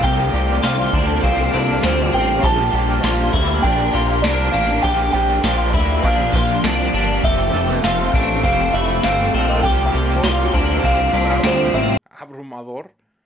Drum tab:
RD |x-x-x-x-|x-x-x-x-|x-x-x-x-|x-x-x-x-|
TB |--x---x-|--x---x-|--x---x-|--x---x-|
SD |--o---o-|--o---o-|--o---o-|--o---o-|
BD |o--oo---|o--oo---|o--ooo--|o--oo---|

RD |x-x-x-x-|
TB |--x---x-|
SD |--o---o-|
BD |o--oo---|